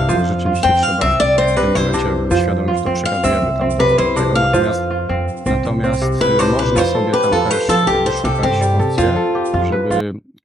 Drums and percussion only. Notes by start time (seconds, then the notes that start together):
0.09 shaker
0.19 shaker
0.55 shaker
0.74 shaker
0.92 shaker
1.11 shaker
1.48 shaker
1.94 shaker
2.31 shaker
2.40 shaker
2.77 shaker
2.95 shaker
3.14 shaker
3.24 shaker
3.70 shaker
3.89 shaker
4.17 shaker
4.54 shaker
4.63 shaker
4.72 shaker
5.28 shaker
5.37 shaker
5.46 shaker
5.65 shaker
5.84 shaker
5.93 shaker
6.12 shaker
6.39 shaker
6.58 shaker
6.76 shaker
7.23 shaker
7.69 shaker
7.78 shaker
7.88 shaker
8.07 shaker
8.16 shaker
8.25 shaker
8.35 shaker
8.53 shaker
8.62 shaker
8.81 shaker
8.99 shaker
9.45 shaker
9.91 shaker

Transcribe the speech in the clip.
y, rzeczywiście trzeba w tym momencie być świadomym, że to przekazujemy tam do, do tego. Natomiast, natomiast y, można sobie tam też wyszukać opcję, żeby